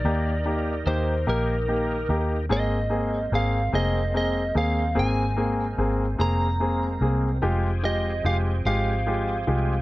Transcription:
X:1
M:6/8
L:1/8
Q:3/8=49
K:Ablyd
V:1 name="Lead electric guitar"
d2 c B2 z | e2 f e e f | a3 b2 z | z e f f3 |]
V:2 name="Grand piano"
[B,EG] [B,EG] [B,EG] [B,EG] [B,EG] [B,EG] | [B,CA] [B,CA] [B,CA] [B,CA] [B,CA] [B,CA] | [B,CA] [B,CA] [B,CA] [B,CA] [B,CA] [B,CA] | [A,FG] [A,FG] [A,FG] [A,FG] [A,FG] [A,FG] |]
V:3 name="Tonewheel organ"
[E,EGB]6 | [A,B,C]6- | [A,B,C]6 | [F,GA]6 |]
V:4 name="Fingered electric bass" clef=bass
E,,2 E,, B,,,2 E,, | A,,,2 A,,, F,,,2 E,, | A,,,2 A,,, F,,,2 C,, | F,,,2 F,,, A,,,2 C,, |]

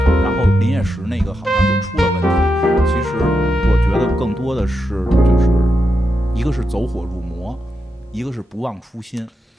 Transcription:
X:1
M:4/4
L:1/8
Q:"Swing" 1/4=127
K:Bbdor
V:1 name="Trumpet"
B3 z4 c- | c z B G3 c B- | B6 z2 | z8 |
z8 |]
V:2 name="Grand piano"
[G,CF=A] z6 z | z3 [G,CF=A] z [F,B,EG] z2 | [E,=A,=DF] z2 [F,B,EG] z4 | [B,,F,CDEA]8- |
[B,,F,CDEA]8 |]
V:3 name="Upright bass" clef=bass
(3E,, C,, B,,, G,,2 F,,2 =A,,2 | G,, z F,,2 E,,2 =D,,2 | C,,2 B,,, z =D,,2 C,,2 | B,,,8- |
B,,,8 |]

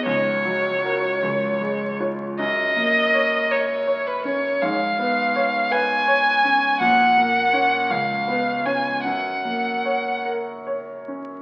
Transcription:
X:1
M:6/8
L:1/16
Q:3/8=53
K:F#
V:1 name="Violin"
c8- c2 z2 | d6 c3 B c2 | e6 g6 | f6 e4 g2 |
f6 z6 |]
V:2 name="Grand piano"
C,,2 F,2 [FA]2 C,,2 G,2 [Ec]2 | F,,2 A,2 c2 A2 c2 C2 | G,,2 B,2 c2 B2 c2 C2 | A,,2 A,2 [Cc]2 C,,2 B,2 [Cc]2 |
F,,2 A,2 c2 A2 c2 C2 |]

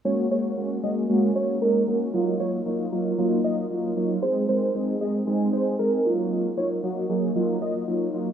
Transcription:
X:1
M:4/4
L:1/16
Q:1/4=115
K:Ebdor
V:1 name="Digital synth lead"
d2 d3 z e z3 d2 B3 z | z2 d z6 z e2 z4 | c2 c3 z e z3 c2 B3 z | z2 d z6 z e2 z4 |]
V:2 name="Analog polysynth"
[A,B,DG]2 [A,B,DG]2 [A,B,DG]2 [A,B,DG]2 [A,B,DG]2 [A,B,DG]2 [A,B,DE]2 [A,B,DG]2 | [G,B,EF]2 [G,B,EF]2 [G,B,EF]2 [G,B,EF]2 [G,B,EF]2 [G,B,EF]2 [G,B,EF]2 [G,B,EF]2 | [A,CEA]2 [A,CEB]2 [A,CEA]2 [A,CEA]2 [A,CEA]2 [A,CEA]2 [A,CEA]2 [G,B,EF]2- | [G,B,EF]2 [G,B,EF]2 [G,B,EG]2 [G,B,EA]2 [G,B,EF]2 [G,B,EF]2 [G,B,EF]2 [G,B,EF]2 |]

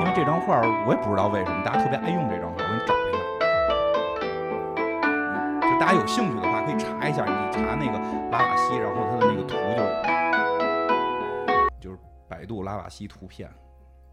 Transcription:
X:1
M:6/8
L:1/16
Q:3/8=72
K:Em
V:1 name="Mandolin"
z12 | [K:Ador] z6 A2 B2 c2 | e2 d2 c3/2 A/2 G4- G/2 z3/2 | z12 |
z12 | z6 B2 d2 e2 | ^g2 f2 e2 B4- B/2 z3/2 |]
V:2 name="Mandolin"
F4 E6 D2 | [K:Ador] C12- | C8- C2 E2 | D4 E2 F4 E2- |
E4 D2 E4 z3/2 =F/2 | F12 | E8- E2 F2 |]
V:3 name="Nylon-string guitar"
[B,,DEG]2 [DEG]2 [DEG]2 B,,2 [DEG]2 [DEG]2 | [K:Ador] A,2 [EAc]2 [EAc]2 E,2 [EAc]2 [EAc]2 | E,2 [EAc]2 [EAc]2 E,2 [EAc]2 [EAc]2 | D,2 [DEF]2 [DEF]2 A,2 [DEF]2 [DEF]2 |
A,2 [DEF]2 [DEF]2 A,2 [DEF]2 [DEF]2 | E,2 [B,EA]2 [B,EA]2 B,,2 [B,EA]2 [B,EA]2 | E,2 [B,E^G]2 [B,EG]2 B,,2 [B,EG]2 [B,EG]2 |]
V:4 name="Upright bass" clef=bass
E,,6 E,,6 | [K:Ador] A,,,6 E,,6 | A,,,6 E,,6 | D,,6 A,,,6 |
D,,6 A,,,6 | E,,6 B,,,6 | E,,6 B,,,6 |]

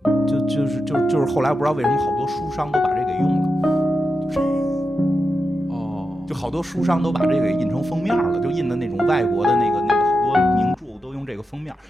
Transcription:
X:1
M:4/4
L:1/16
Q:"Swing 16ths" 1/4=67
K:Bbm
V:1 name="Reed electric piano"
[Ee]4 [Ff]4 [Aa]4 [Gg]4 | [Ee]3 [Dd]6 z6 z | [Ee]4 [Ff]4 [Ff]2 [Aa]2 [Aa]2 [Gg]2 |]
V:2 name="Reed electric piano" clef=bass
[B,,A,D]2 z12 [E,G,D]2 | z6 [E,G,D]2 z6 [D,F,C]2- | [D,F,C]12- [D,F,C]2 [A,,G,C]2 |]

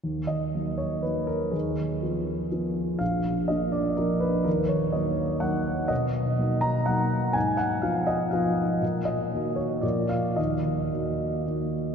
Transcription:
X:1
M:3/4
L:1/8
Q:1/4=122
K:Ebm
V:1 name="Grand piano"
z e2 d c B | A6 | f2 e =d B c | B d e2 g2 |
^d3 ^a ^f2 | a g f e f2 | z e2 d =d f | e4- e z |]
V:2 name="Grand piano"
E,,2 [G,B,E]2 [G,B,E]2 | E,,2 [F,CF]2 [F,CF]2 | B,,,2 [F,B,=D]2 [F,B,D]2 | E,,2 [G,B,E]2 [G,B,E]2 |
=B,,2 [^F,^A,^D]2 [F,A,D]2 | A,,2 [F,CF]2 [F,CF]2 | B,,2 [E,B,G]2 [B,,F,B,F]2 | E,,2 [E,B,G]2 [E,B,G]2 |]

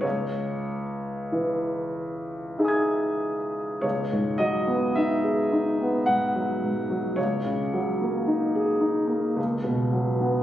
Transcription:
X:1
M:3/4
L:1/16
Q:1/4=54
K:C#m
V:1 name="Grand piano"
c8 [egd'g']4 | c2 d2 e4 f4 | c12 |]
V:2 name="Grand piano" clef=bass
C,,4 E,4 [DG]4 | C,, G,, F, B, D G D B, G,, F, G,, F, | C,, C, F, ^A, D G D A, C,, B,, F, B, |]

